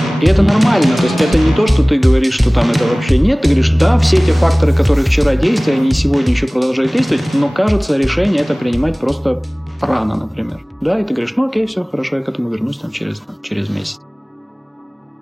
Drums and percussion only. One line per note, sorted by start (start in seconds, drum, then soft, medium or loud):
0.26 kick loud
0.26 closed hi-hat medium
0.49 snare medium
0.61 snare loud
0.61 closed hi-hat medium
0.82 snare loud
0.82 closed hi-hat medium
0.97 snare loud
0.97 closed hi-hat medium
1.18 snare loud
1.18 closed hi-hat medium
1.33 snare loud
1.33 closed hi-hat medium
1.68 closed hi-hat medium
2.03 kick loud
2.03 closed hi-hat medium
2.24 closed hi-hat soft
2.39 closed hi-hat medium
2.61 snare soft
2.74 snare loud
2.74 closed hi-hat medium
3.09 kick medium
3.09 closed hi-hat medium
3.44 closed hi-hat medium
3.80 closed hi-hat medium
4.03 snare soft
4.15 snare loud
4.15 open hi-hat medium
4.51 closed hi-hat medium
4.85 kick loud
4.85 closed hi-hat medium
5.06 kick medium
5.21 closed hi-hat medium
5.43 snare soft
5.56 snare loud
5.56 closed hi-hat medium
5.91 kick medium
5.91 closed hi-hat medium
6.14 snare soft
6.26 kick medium
6.26 closed hi-hat medium
6.48 closed hi-hat soft
6.62 closed hi-hat medium
6.85 snare soft
6.97 snare medium
6.97 closed hi-hat medium
7.08 snare medium
7.08 closed hi-hat medium
7.18 snare medium
7.18 closed hi-hat medium
7.25 snare medium
7.25 closed hi-hat medium
7.33 closed hi-hat medium
7.67 kick loud
7.67 closed hi-hat medium
7.89 closed hi-hat soft
8.02 closed hi-hat medium
8.25 snare soft
8.38 snare loud
8.38 closed hi-hat medium
8.73 kick medium
8.73 closed hi-hat medium
8.94 closed hi-hat soft
9.09 closed hi-hat medium
9.44 closed hi-hat medium
9.67 snare soft
9.79 snare loud
9.79 open hi-hat medium
10.14 closed hi-hat medium
10.49 kick loud
10.49 closed hi-hat medium
10.70 kick medium
10.85 closed hi-hat medium
11.08 snare soft
11.21 snare loud
11.21 closed hi-hat medium
11.55 kick medium
11.55 closed hi-hat medium
11.78 snare soft
11.90 closed hi-hat medium
12.25 closed hi-hat medium
12.48 snare soft
12.61 snare loud
12.61 closed hi-hat medium
12.96 closed hi-hat medium